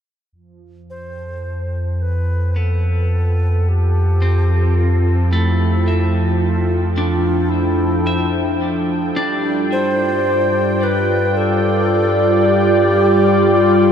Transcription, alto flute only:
0.90 2.03 C5 medium
2.02 2.59 B4 medium
2.57 3.70 A4 medium
3.69 4.77 G4 medium
4.78 5.32 F4 medium
5.30 6.15 E4 medium
6.40 6.92 F4 medium
6.95 7.51 F4 medium
7.49 8.60 E4 medium
9.72 10.85 C5 loud
10.83 11.38 B4 medium
11.37 12.47 A4 medium
12.45 13.54 G4 medium
13.54 13.91 F4 medium

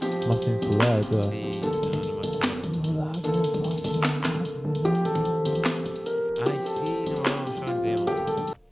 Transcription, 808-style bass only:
0.00 0.28 F1 loud
0.32 0.61 F1 loud
0.62 1.01 F1 loud
1.02 1.12 F1 loud
1.13 1.42 F1 loud
1.43 1.62 F1 loud
1.63 1.82 A#1 loud
1.83 2.22 A#1 loud
2.23 2.62 A#1 loud
2.64 3.36 A#1 loud
3.34 3.53 F2 loud
3.54 3.76 A#1 loud
3.74 3.84 F2 loud
3.84 4.23 A#1 loud
4.25 4.34 A#1 loud
4.35 4.64 A#1 loud
4.65 4.84 A#1 loud
4.85 5.04 F1 loud
5.05 5.44 F1 loud
5.46 5.77 F1 loud
5.76 5.85 C2 loud
5.86 6.73 F1 loud
6.76 7.05 F1 loud
7.06 7.45 F1 loud
7.47 7.56 F1 loud
7.57 7.86 F1 loud
7.87 8.06 F1 loud
8.07 8.27 A#1 loud
8.27 8.37 A#1 loud
8.37 8.53 A#1 loud

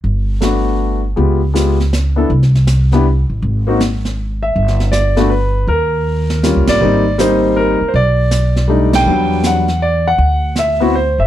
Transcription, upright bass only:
0.04 1.13 G1 medium
1.17 2.26 C#2 medium
2.30 3.26 C2 medium
3.30 3.42 A1 medium
3.42 4.51 G#1 medium
4.56 5.64 G1 medium
5.67 6.51 D#2 medium
6.56 6.67 C#2 medium
6.68 6.80 A1 soft
6.81 7.77 G#1 medium
7.81 muted upright bass stroke soft
7.94 9.02 B1 medium
9.05 10.14 E2 medium
10.18 11.14 D2 medium
11.18 11.27 F#1 medium

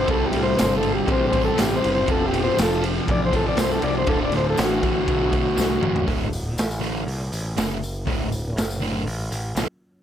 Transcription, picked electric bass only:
0.08 0.29 C2 loud
0.34 0.54 C2 medium
0.60 1.00 G1 medium
1.08 1.48 A1 loud
1.59 1.79 A1 loud
1.85 2.04 F#1 medium
2.08 2.49 F1 loud
2.58 2.99 F1 medium
3.09 3.49 A1 loud
3.57 3.78 C2 loud
3.83 4.03 C2 medium
4.08 4.28 D1 loud
4.33 4.53 D1 medium
4.58 4.98 A1 medium
5.08 5.48 B1 medium
5.57 5.77 C2 medium
5.82 6.02 A1 medium
6.08 6.55 D1 medium
6.57 7.04 A1 medium
7.07 7.30 C2 medium
7.32 7.55 A1 medium
7.57 8.04 F#1 medium
8.07 8.54 D1 medium
8.56 9.03 F#1 medium
9.06 9.30 A1 medium
9.31 9.54 A1 medium
9.55 9.68 B1 medium

